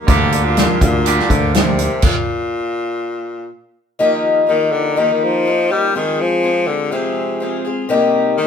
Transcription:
0.00 0.10 G4 medium
0.07 0.65 D2 medium
0.07 1.04 D3 loud
0.07 0.32 D3 medium
0.07 0.45 D3 loud
0.07 0.33 G3 medium
0.07 1.04 A#3 loud
0.07 0.33 A#3 medium
0.07 1.05 D4 medium
0.07 0.32 D4 medium
0.07 0.31 G4 medium
0.07 1.05 G4 loud
0.07 kick loud
0.07 closed hi-hat medium
0.32 0.57 A#3 soft
0.32 0.57 D4 soft
0.32 0.56 G4 medium
0.32 closed hi-hat medium
0.44 0.81 A#2 medium
0.57 0.81 G3 medium
0.57 0.81 A#3 medium
0.57 0.80 D4 medium
0.57 0.79 G4 medium
0.57 snare loud
0.57 closed hi-hat medium
0.80 1.19 D2 medium
0.80 1.27 A#2 loud
0.80 1.54 A#3 soft
0.80 1.55 D4 soft
0.80 1.54 G4 medium
0.80 kick medium
0.80 closed hi-hat medium
1.05 2.02 D3 medium
1.05 2.02 A#3 medium
1.05 2.03 D4 medium
1.05 2.03 G4 medium
1.05 closed hi-hat medium
1.19 snare soft
1.30 1.87 D2 medium
1.30 1.56 D3 loud
1.30 kick medium
1.30 closed hi-hat medium
1.54 2.05 C3 loud
1.54 1.79 G3 medium
1.54 1.79 A#3 medium
1.54 1.79 D4 medium
1.54 1.77 G4 medium
1.54 snare loud
1.54 closed hi-hat medium
1.79 2.04 A#3 soft
1.79 2.04 D4 soft
1.79 2.03 G4 medium
1.79 closed hi-hat medium
2.02 3.50 A#2 medium
2.02 kick loud
2.02 crash medium
3.99 4.48 D#3 medium
3.99 4.46 F3 medium
3.99 5.92 A#3 medium
3.99 4.47 A#3 medium
3.99 5.92 D#4 medium
3.99 4.48 D#4 loud
3.99 5.92 F4 medium
3.99 5.92 G4 medium
3.99 4.48 G4 loud
4.47 4.74 D#3 medium
4.47 4.97 F3 medium
4.47 4.96 A#3 medium
4.47 4.96 D#4 medium
4.47 4.97 G4 medium
4.72 5.00 D3 loud
4.96 5.45 D#3 medium
4.96 5.13 D#3 medium
4.96 5.44 F3 medium
4.96 5.45 A#3 medium
4.96 5.45 D#4 medium
4.96 5.46 G4 medium
5.13 5.25 D#3 medium
5.23 5.73 F3 loud
5.45 5.70 F3 medium
5.45 5.70 A#3 medium
5.45 5.71 D#4 medium
5.45 5.69 G4 medium
5.71 5.95 G3 loud
5.71 5.95 A#3 soft
5.71 5.95 D#4 medium
5.71 5.94 G4 medium
5.94 6.22 D#3 loud
5.94 6.41 F3 medium
5.94 7.87 G#3 medium
5.94 7.87 C4 medium
5.94 6.43 C4 medium
5.94 7.87 F4 medium
5.94 6.43 F4 medium
5.94 7.87 G#4 medium
5.94 6.43 G#4 medium
6.21 6.69 F3 loud
6.43 6.67 F3 medium
6.43 6.67 C4 medium
6.43 6.67 F4 medium
6.43 6.66 G#4 medium
6.67 6.93 D3 loud
6.67 6.91 C4 soft
6.67 6.91 F4 soft
6.67 6.91 G#4 soft
6.91 7.65 C3 medium
6.91 7.39 F3 medium
6.91 7.41 C4 medium
6.91 7.41 F4 medium
6.91 7.41 G#4 medium
7.40 7.64 F3 medium
7.40 7.65 C4 medium
7.40 7.65 F4 medium
7.40 7.63 G#4 medium
7.65 7.89 C4 soft
7.65 7.90 F4 medium
7.65 7.89 G#4 medium
7.89 8.38 C3 loud
7.89 8.37 G3 loud
7.89 8.46 A#3 medium
7.89 8.38 A#3 medium
7.89 8.46 C4 medium
7.89 8.46 D#4 medium
7.89 8.39 D#4 loud
7.89 8.46 G4 medium
7.89 8.40 G4 loud
8.37 8.46 D#3 medium
8.37 8.46 G3 medium
8.37 8.46 A#3 medium
8.37 8.46 D#4 medium
8.37 8.46 G4 medium

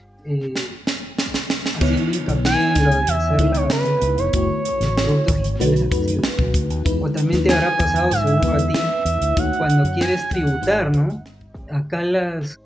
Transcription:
0.56 snare soft
0.87 snare medium
1.18 snare medium
1.34 snare medium
1.50 snare medium
1.66 snare medium
1.81 1.95 C#2 loud
1.81 3.00 B3 medium
1.81 3.00 D#4 medium
1.81 3.00 E4 medium
1.81 3.00 C#5 medium
1.81 kick loud
1.81 crash medium
1.97 closed hi-hat soft
2.13 closed hi-hat medium
2.28 2.55 B1 medium
2.28 closed hi-hat soft
2.45 3.10 G#5 loud
2.45 snare medium
2.60 closed hi-hat soft
2.75 3.03 C#2 medium
2.75 kick medium
2.75 snare soft
2.75 closed hi-hat medium
2.92 closed hi-hat soft
3.07 3.34 E2 medium
3.07 3.58 E5 medium
3.07 closed hi-hat medium
3.39 3.66 C#2 medium
3.39 4.28 B3 medium
3.39 4.28 D#4 medium
3.39 4.28 E4 medium
3.39 4.28 C#5 medium
3.39 kick medium
3.39 closed hi-hat medium
3.54 3.71 C#5 medium
3.54 closed hi-hat medium
3.70 3.84 C#3 medium
3.70 4.20 B4 medium
3.70 snare loud
3.85 closed hi-hat soft
4.02 4.16 C#2 medium
4.02 closed hi-hat medium
4.18 4.31 F1 medium
4.18 4.34 C#5 medium
4.18 closed hi-hat soft
4.33 4.47 F#1 medium
4.33 5.52 A3 medium
4.33 5.52 E4 medium
4.33 5.52 F#4 medium
4.33 5.52 C#5 medium
4.33 5.57 C#5 medium
4.33 kick loud
4.33 closed hi-hat medium
4.65 closed hi-hat medium
4.81 5.07 A1 medium
4.81 snare soft
4.81 closed hi-hat soft
4.97 snare medium
5.28 5.55 G#1 medium
5.28 kick medium
5.28 closed hi-hat medium
5.44 closed hi-hat soft
5.59 5.87 B1 medium
5.59 5.89 A3 medium
5.59 5.89 D#4 medium
5.59 5.89 F#4 medium
5.59 5.89 B4 medium
5.59 closed hi-hat medium
5.76 closed hi-hat soft
5.91 6.18 F#2 medium
5.91 6.79 A3 medium
5.91 6.80 D#4 medium
5.91 6.80 F#4 medium
5.91 6.80 B4 medium
5.91 kick medium
5.91 closed hi-hat medium
6.08 closed hi-hat medium
6.24 snare loud
6.39 6.52 B1 medium
6.39 kick medium
6.54 6.70 D2 medium
6.54 kick medium
6.54 closed hi-hat medium
6.70 6.83 D#2 medium
6.70 closed hi-hat soft
6.85 6.99 E2 loud
6.85 8.03 G#3 medium
6.85 8.03 D#4 medium
6.85 8.03 E4 medium
6.85 8.03 B4 medium
6.85 kick loud
6.85 closed hi-hat medium
7.17 closed hi-hat medium
7.33 7.59 D#2 medium
7.33 snare soft
7.33 closed hi-hat soft
7.49 8.14 G#5 loud
7.49 snare medium
7.79 8.06 E2 medium
7.79 kick medium
7.79 closed hi-hat medium
7.96 closed hi-hat soft
8.11 8.38 G#2 medium
8.11 8.75 E5 medium
8.11 closed hi-hat medium
8.27 closed hi-hat soft
8.42 8.69 E2 medium
8.42 9.31 G#3 medium
8.42 9.31 B3 medium
8.42 9.31 E4 medium
8.42 9.31 B4 medium
8.42 kick medium
8.42 closed hi-hat medium
8.59 closed hi-hat medium
8.74 8.87 E3 medium
8.74 9.40 E5 medium
8.74 snare loud
9.05 9.19 E2 medium
9.05 closed hi-hat medium
9.21 9.34 D2 medium
9.21 closed hi-hat soft
9.37 9.50 D#2 loud
9.37 10.54 A3 medium
9.37 10.55 D#4 medium
9.37 10.55 F#4 medium
9.37 10.55 C#5 medium
9.37 10.00 F#5 loud
9.37 kick medium
9.37 closed hi-hat medium
9.53 closed hi-hat soft
9.69 closed hi-hat medium
9.84 10.10 F#2 medium
9.84 closed hi-hat soft
10.01 10.30 G#5 medium
10.01 snare medium
10.17 closed hi-hat soft
10.31 10.58 D#2 medium
10.31 11.22 F#5 medium
10.31 kick medium
10.31 closed hi-hat medium
10.47 closed hi-hat soft
10.61 10.89 G#1 medium
10.61 10.91 G#3 medium
10.61 10.91 D#4 medium
10.61 10.92 F#4 medium
10.61 10.92 C5 medium
10.61 closed hi-hat medium
10.93 11.20 D#2 medium
10.93 11.81 G#3 medium
10.93 11.82 D#4 medium
10.93 11.82 F#4 medium
10.93 11.82 C5 medium
10.93 kick medium
10.93 closed hi-hat medium
11.10 closed hi-hat medium
11.26 snare loud
11.41 11.54 G#1 medium
11.41 kick medium
11.41 closed hi-hat soft
11.57 11.72 F#1 medium
11.57 kick medium
11.57 closed hi-hat medium
11.72 11.82 G1 medium
11.72 closed hi-hat soft

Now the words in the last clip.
eh, haciendo hincapié en lo de hacer los productos digitales accesibles. O también te habrá pasado seguro a ti cuando quieres tributar, ¿no? Acá la